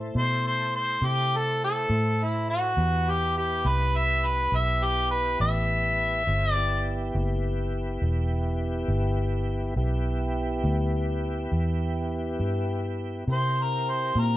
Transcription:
0.00 0.12 A2 medium
0.00 2.74 A3 medium
0.00 2.73 E4 medium
0.00 2.73 A4 medium
0.00 2.73 C5 medium
0.15 0.99 B2 medium
0.15 0.43 C5 medium
0.47 0.73 C5 medium
0.76 1.08 C5 medium
1.02 1.86 C3 medium
1.06 1.38 G4 medium
1.36 1.63 A4 medium
1.64 2.25 A4 medium
1.90 2.74 A2 medium
2.23 2.50 E4 medium
2.50 3.12 F#4 medium
2.77 3.61 E2 medium
2.77 6.23 B3 medium
2.77 6.23 E4 medium
2.77 6.23 G4 medium
2.77 6.23 B4 medium
3.10 3.37 G4 medium
3.38 3.69 G4 medium
3.65 4.49 C2 medium
3.65 3.98 B4 medium
3.96 4.27 E5 medium
4.26 4.57 B4 medium
4.52 5.37 B1 medium
4.56 4.86 E5 medium
4.84 5.10 G4 medium
5.11 5.38 B4 medium
5.40 6.24 A1 medium
5.40 6.53 E5 medium
6.27 7.12 G1 medium
6.27 6.56 C4 medium
6.27 6.56 F4 medium
6.27 6.56 G#4 medium
6.53 9.75 B3 medium
6.53 9.74 E4 medium
6.53 9.74 G4 medium
6.53 7.11 D5 medium
7.15 7.99 F#1 medium
8.02 8.87 E1 medium
8.88 9.74 G1 medium
9.76 10.62 B1 medium
9.76 13.25 B3 medium
9.76 13.25 E4 medium
9.76 13.25 G4 medium
10.64 11.49 D2 medium
11.52 12.37 E2 medium
12.40 13.25 G2 medium
13.28 14.13 C3 medium
13.28 14.36 C4 medium
13.28 14.36 E4 medium
13.28 14.36 G4 medium
13.28 14.36 A#4 medium
13.32 13.65 C5 medium
13.63 13.91 A#4 medium
13.89 14.20 C5 medium
14.15 14.36 A#2 medium
14.15 14.36 A#4 medium

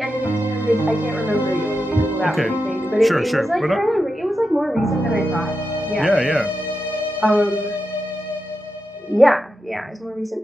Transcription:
0.00 0.20 E2 medium
0.00 0.21 B2 soft
0.00 0.20 D#3 soft
0.00 3.70 C5 medium
0.24 4.89 G#2 medium
0.79 3.04 D#3 soft
1.34 2.48 C4 soft
1.92 4.26 D#4 soft
2.49 4.89 C4 soft
3.68 4.89 F#4 soft
4.76 8.91 B1 soft
4.83 8.97 F#2 soft
4.89 9.04 D#3 soft
4.94 9.10 B3 soft
4.94 9.08 D#5 medium
5.02 9.17 C#4 soft
5.08 9.23 A#4 soft

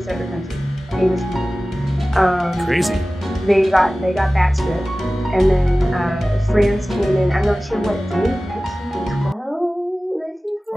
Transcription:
0.09 0.49 D#2 medium
0.09 0.35 F#3 medium
0.09 0.35 A#3 medium
0.09 0.35 C#4 medium
0.09 0.35 F4 medium
0.09 kick soft
0.09 ride medium
0.50 0.76 C#2 medium
0.50 kick soft
0.50 hi-hat pedal medium
0.50 ride medium
0.77 muted upright bass stroke soft
0.77 ride soft
0.89 1.31 B1 medium
0.89 1.16 F#3 medium
0.89 1.17 A#3 medium
0.89 1.17 C#4 medium
0.89 1.17 F4 medium
0.89 0.92 F5 medium
0.89 kick soft
0.89 ride medium
0.94 1.19 F#5 medium
1.18 1.32 G#5 medium
1.18 ride soft
1.31 1.57 A#1 medium
1.31 2.47 F#3 medium
1.31 2.47 A#3 medium
1.31 2.47 C#4 medium
1.31 2.47 F4 medium
1.31 kick soft
1.31 ride medium
1.36 1.98 A#5 medium
1.58 muted upright bass stroke soft
1.72 2.12 C#2 medium
1.72 kick soft
1.72 ride medium
1.86 snare soft
1.98 2.00 F5 medium
1.98 snare soft
2.03 2.15 F#5 medium
2.13 2.53 F2 medium
2.13 2.42 F5 medium
2.13 kick soft
2.13 hi-hat pedal soft
2.13 ride medium
2.40 2.55 F#5 medium
2.40 ride soft
2.53 2.93 D#2 medium
2.53 kick soft
2.53 ride medium
2.57 2.82 G#5 medium
2.80 2.94 F#3 medium
2.80 2.94 A#3 medium
2.80 2.94 C#4 medium
2.80 2.94 F4 medium
2.80 2.92 D#5 loud
2.80 snare medium
2.94 3.34 F2 medium
2.94 kick soft
2.94 hi-hat pedal soft
2.94 ride medium
3.21 3.35 F#3 medium
3.21 3.34 A#3 medium
3.21 3.35 C#4 medium
3.21 3.35 F#4 medium
3.21 snare soft
3.21 ride soft
3.35 3.75 F#2 medium
3.35 kick soft
3.35 ride medium
3.49 snare soft
3.62 snare soft
3.76 4.16 D#2 medium
3.76 4.02 F#3 medium
3.76 4.02 A#3 medium
3.76 4.02 C#4 medium
3.76 4.02 F4 medium
3.76 kick soft
3.76 ride medium
4.16 4.57 C#2 medium
4.16 kick soft
4.16 ride medium
4.58 4.98 A#1 medium
4.58 4.83 F#3 medium
4.58 4.83 A#3 medium
4.58 4.83 C#4 medium
4.58 4.83 F#4 medium
4.58 4.86 A#5 medium
4.58 kick soft
4.58 hi-hat pedal medium
4.58 ride medium
4.85 4.99 C#6 loud
4.85 ride soft
4.98 5.38 G#1 medium
4.98 5.24 F#3 medium
4.98 5.24 A#3 medium
4.98 5.24 B3 medium
4.98 5.24 D#4 medium
4.98 5.26 B5 medium
4.98 kick soft
4.98 ride medium
5.25 5.39 A#5 medium
5.39 5.79 F#1 medium
5.39 5.66 G#5 medium
5.39 kick soft
5.39 hi-hat pedal medium
5.39 ride medium
5.66 5.80 F#5 medium
5.66 ride soft
5.80 6.20 B1 medium
5.80 6.06 F#3 medium
5.80 6.06 A#3 medium
5.80 6.06 B3 medium
5.80 6.06 F#4 medium
5.80 6.08 F5 medium
5.80 kick soft
5.80 ride medium
6.08 6.21 E5 medium
6.21 6.61 G#1 medium
6.21 6.38 D#5 medium
6.21 kick soft
6.21 ride medium
6.48 6.61 F#3 medium
6.48 6.61 A#3 medium
6.48 6.61 B3 medium
6.48 6.61 D#4 medium
6.61 7.01 B1 medium
6.61 kick soft
6.61 hi-hat pedal medium
6.61 ride medium
6.89 7.02 F#3 medium
6.89 7.02 A#3 medium
6.89 7.02 B3 medium
6.89 7.02 F4 medium
6.89 snare medium
7.02 7.42 C#2 medium
7.02 7.29 D#5 medium
7.02 kick soft
7.02 hi-hat pedal soft
7.02 ride medium
7.31 7.44 F#5 loud
7.43 7.69 D#2 medium
7.43 7.71 F5 medium
7.43 kick soft
7.43 ride medium
7.70 7.84 F#3 medium
7.70 7.84 A#3 medium
7.70 7.84 C#4 medium
7.70 7.84 F4 medium
7.70 7.84 A#4 medium
7.70 muted upright bass stroke soft
7.84 8.24 F#2 medium
7.84 8.11 C#5 medium
7.84 kick soft
7.84 hi-hat pedal soft
7.84 ride medium
8.11 8.24 F#3 medium
8.11 8.25 A#3 medium
8.11 8.25 C#4 medium
8.11 8.25 F#4 loud
8.11 8.24 F5 medium
8.11 ride soft
8.24 8.64 F2 medium
8.24 8.51 F#5 medium
8.24 kick soft
8.24 ride medium
8.50 8.64 G#5 medium
8.64 9.05 D#2 medium
8.64 8.92 A#5 medium
8.64 kick soft
8.64 ride medium
8.91 9.06 F#3 medium
8.91 9.06 A#3 medium
8.91 9.06 C#4 medium
8.91 9.06 F4 medium
8.91 9.05 G#5 medium
8.91 ride soft
9.06 9.32 C#2 medium
9.06 9.20 A#5 medium
9.06 kick soft
9.06 ride medium
9.21 9.32 B5 medium

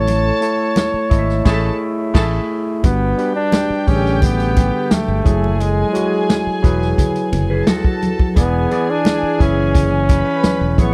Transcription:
0.00 0.30 A1 loud
0.00 0.28 A3 medium
0.00 0.29 E4 medium
0.00 0.29 A4 medium
0.00 1.42 A4 medium
0.00 0.30 C#5 medium
0.00 2.16 C#5 loud
0.00 1.42 A5 loud
0.07 closed hi-hat medium
0.07 muted conga medium
0.41 0.97 A3 medium
0.41 0.98 E4 medium
0.41 0.98 A4 medium
0.41 0.99 C#5 medium
0.41 closed hi-hat medium
0.76 snare loud
0.76 closed hi-hat medium
0.76 high conga medium
0.94 muted fingered electric bass stroke soft
1.10 1.40 G#1 loud
1.10 1.44 A3 medium
1.10 1.44 E4 medium
1.10 1.46 A4 medium
1.10 1.18 D#5 medium
1.10 kick medium
1.10 closed hi-hat medium
1.19 1.49 E5 loud
1.29 snare soft
1.45 1.69 A1 loud
1.45 1.69 A3 loud
1.45 1.69 E4 loud
1.45 1.70 G#4 loud
1.45 1.70 A4 loud
1.45 1.70 A5 loud
1.45 kick loud
1.45 snare loud
1.45 crash medium
1.54 1.74 E5 loud
2.14 2.38 A1 loud
2.14 2.38 A3 medium
2.14 2.38 E4 loud
2.14 2.38 G#4 medium
2.14 2.38 A4 loud
2.14 2.38 A5 loud
2.14 kick loud
2.14 snare loud
2.14 crash medium
2.23 2.43 E5 medium
2.83 3.13 G1 loud
2.83 3.11 G3 medium
2.83 3.33 B3 loud
2.83 3.12 D4 medium
2.83 3.12 F#4 medium
2.83 5.21 G4 medium
2.83 3.12 B4 medium
2.83 5.21 G5 loud
2.83 kick loud
2.83 closed hi-hat medium
2.83 muted conga medium
3.17 3.74 G3 medium
3.17 3.74 D4 medium
3.17 3.74 G4 medium
3.17 3.75 B4 medium
3.17 closed hi-hat medium
3.35 3.89 D4 loud
3.52 snare loud
3.52 closed hi-hat medium
3.52 high conga medium
3.70 muted fingered electric bass stroke medium
3.87 4.70 A1 medium
3.87 4.99 D3 medium
3.87 4.99 G3 medium
3.87 4.22 C#4 loud
3.87 4.99 G4 medium
3.87 3.95 G#4 medium
3.87 kick loud
3.87 open hi-hat soft
3.95 5.03 A4 medium
4.05 snare soft
4.22 4.93 B3 loud
4.22 kick loud
4.22 closed hi-hat loud
4.22 muted conga medium
4.22 low conga medium
4.40 closed hi-hat medium
4.56 kick loud
4.56 closed hi-hat medium
4.56 muted conga medium
4.91 5.62 A3 medium
4.91 muted fingered electric bass stroke soft
4.91 snare loud
4.91 closed hi-hat medium
4.91 high conga medium
5.08 5.23 G1 medium
5.24 5.83 F#1 loud
5.24 5.81 F#3 medium
5.24 5.81 E4 medium
5.24 7.63 G#4 medium
5.24 5.82 G#4 medium
5.24 5.82 A4 medium
5.24 7.63 G#5 loud
5.24 kick loud
5.24 closed hi-hat medium
5.24 high conga medium
5.44 high conga medium
5.60 6.64 G#3 medium
5.60 closed hi-hat medium
5.60 muted conga medium
5.93 6.50 F#3 medium
5.93 6.50 E4 medium
5.93 6.51 F#4 medium
5.93 6.51 G#4 medium
5.93 closed hi-hat medium
5.93 muted conga soft
6.29 snare loud
6.29 closed hi-hat medium
6.29 high conga medium
6.47 muted fingered electric bass stroke soft
6.62 6.93 E1 loud
6.62 7.75 F#3 medium
6.62 7.75 E4 medium
6.62 7.75 G#4 medium
6.62 7.76 B4 loud
6.62 kick loud
6.62 closed hi-hat medium
6.82 snare soft
6.98 kick loud
6.98 closed hi-hat loud
6.98 muted conga medium
6.98 low conga medium
7.15 closed hi-hat medium
7.32 7.61 F#1 medium
7.32 closed hi-hat medium
7.32 muted conga medium
7.32 low conga medium
7.50 7.67 G#4 medium
7.50 7.67 B4 medium
7.66 7.83 F#4 medium
7.66 8.35 A4 medium
7.66 7.84 A4 medium
7.66 8.35 A5 loud
7.66 snare loud
7.66 closed hi-hat medium
7.66 high conga medium
7.84 8.34 F#4 medium
7.84 kick loud
8.02 closed hi-hat medium
8.02 high conga medium
8.19 kick medium
8.19 high conga medium
8.35 8.65 E1 loud
8.35 8.64 E3 medium
8.35 8.64 E4 medium
8.35 8.64 G#4 medium
8.35 10.06 G#4 medium
8.35 8.65 D5 medium
8.35 10.06 G#5 loud
8.35 kick loud
8.35 closed hi-hat loud
8.35 muted conga medium
8.39 8.92 B3 loud
8.70 9.26 E3 medium
8.70 9.27 E4 medium
8.70 9.27 G#4 medium
8.70 9.28 D5 medium
8.70 closed hi-hat medium
8.70 muted conga soft
8.91 9.43 D4 loud
9.05 snare loud
9.05 closed hi-hat medium
9.05 high conga medium
9.23 muted fingered electric bass stroke medium
9.38 10.22 F#1 loud
9.38 10.51 E3 medium
9.38 10.79 C#4 loud
9.38 10.51 E4 medium
9.38 10.51 G#4 medium
9.38 10.52 E5 medium
9.38 kick medium
9.38 closed hi-hat medium
9.75 kick medium
9.75 closed hi-hat loud
9.75 muted conga medium
9.75 low conga medium
10.09 10.77 B4 medium
10.09 10.77 B5 loud
10.09 kick loud
10.09 closed hi-hat medium
10.09 muted conga medium
10.44 muted fingered electric bass stroke soft
10.44 snare loud
10.44 closed hi-hat medium
10.44 high conga medium
10.61 10.75 E1 medium
10.77 10.94 A1 loud
10.77 10.94 A3 medium
10.77 10.94 B3 medium
10.77 10.94 E4 medium
10.77 10.94 G#4 medium
10.77 10.94 C#5 medium
10.77 10.94 C#6 medium
10.77 kick loud
10.77 closed hi-hat medium
10.77 high conga medium

